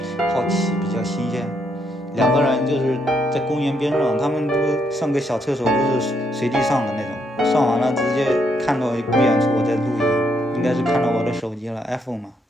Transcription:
grand piano
Already playing: G2 F3 G#3 B3 F4 B4 D5
0.19 G#4 B4 F5
0.43 F3 G3
2.18 C3 A#3 C4 D#4 D5 D#5 A5
3.07 A#4 D#5 G5
3.92 G4 A#4 D#5
4.49 G4 A#4 D5
5.64 B2 A3 C#4 D#4 C#5 D#5 A5
6.54 C#5 D#5 G#5
7.37 A3 B3 C#4 A4 D#5 F#5
7.97 C#5
8.26 F#4 A4 D#5
9.08 A#2 A#3
9.13 C4 C5 D5 G5
9.18 D4
10.00 F4 A4 D5
10.57 F3 C4
10.86 A4 D5 F5

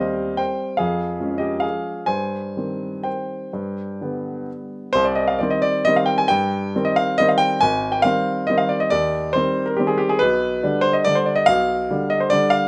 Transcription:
grand piano
Already playing: D#2 G4 C5 D#5 F5
0.00 G3 C4
0.37 C5 G5
0.77 F2 G#4 F5
1.20 F3 G#3 C#4
1.38 G4 D#5
1.60 G#4 F5
2.06 G2 C5 G#5
2.57 D#3 G3 C4
3.04 C5 G5
3.53 G2
4.01 D3 G3 B3
4.93 C2 C5
5.04 D5
5.15 D#5
5.28 F5
5.39 D#3 G3 C4 D5
5.50 D#5
5.62 D5
5.85 D#3 G3 C4 D#5
5.96 F5
6.06 G5
6.18 G#5
6.28 G2 G5
6.75 D#3 G3 C4
6.85 D#5
6.96 F5
7.18 D#3 G3 C4 D#5
7.29 F5
7.38 G5
7.61 G#1 G#5
7.92 G5
8.02 D#3 G3 C4 F5
8.47 D#3 G3 C4 D#5
8.58 F5
8.69 D5
8.80 D#5
8.90 D#2 D5
9.33 D#3 G3 C4 C5
9.66 A#4
9.77 D#3 G3 C4 G4
9.87 G#4
9.98 G4
10.09 G#4
10.19 B1 B4
10.63 D3 G3 D4
10.81 C5
10.93 D#5
11.05 D3 G3 D4 D5
11.15 C5
11.26 D5
11.36 D#5
11.46 B1 F5
11.90 D3 G3 D4
12.10 D#5
12.20 C5
12.30 D3 G3 D4 D5
12.50 F5

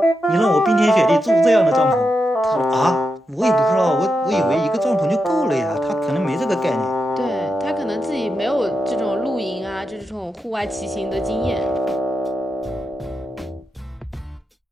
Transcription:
bassoon
0.02 E4
0.23 F4
0.44 G4
0.66 F4
0.87 A3
1.09 D4
1.28 E4
1.72 C4
1.93 B3
2.35 A3
2.56 C3
3.42 A3
3.86 C4
4.31 G2
4.55 A3
4.77 G3
5.24 F3
5.50 E3
5.73 D3
6.24 C3
7.28 G2
7.82 E2
8.36 C2
10.64 C2

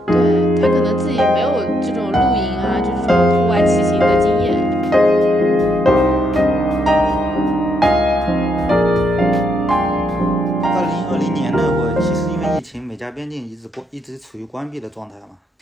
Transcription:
grand piano
Already playing: G#5 C6 F6
0.08 F2 D#4 F4 G#4
0.63 G#3 C4 D#4 C5
1.18 C5 D#5 G5
1.68 G#3 C4 D#4
2.14 C2 F#5
2.63 G#3 A#3 C4 E4
3.08 F2 G#4 C5 F5
3.57 D#3 G#3 C4 F4 D#5
4.00 G#4 C5 F5
4.49 D#3 G#3 C4 F4
4.92 G#4 C5 D#5
5.40 D#3 G#3 C4 F4
5.86 C2 D#4 G4 C5
6.36 D#3 G3 C4 D4 D#5
6.86 D#5 G5 A#5
7.35 D#3 G3 C4 D4
7.82 C#2 D#5 F5 G#5
8.27 F3 C4 D#4
8.69 A#1 G#4 A#4 D5
9.18 F3 G3 C4 D4 F5
9.69 G5 G#5 C6
10.19 F3 G3 C4 D4
10.63 F5 G5 A#5
11.11 F3 G3 C4 D4
11.53 D#2 F4 G4 A#4
11.96 F3 G3 A#3 D#4 C5
12.43 A#4 D#5 G5

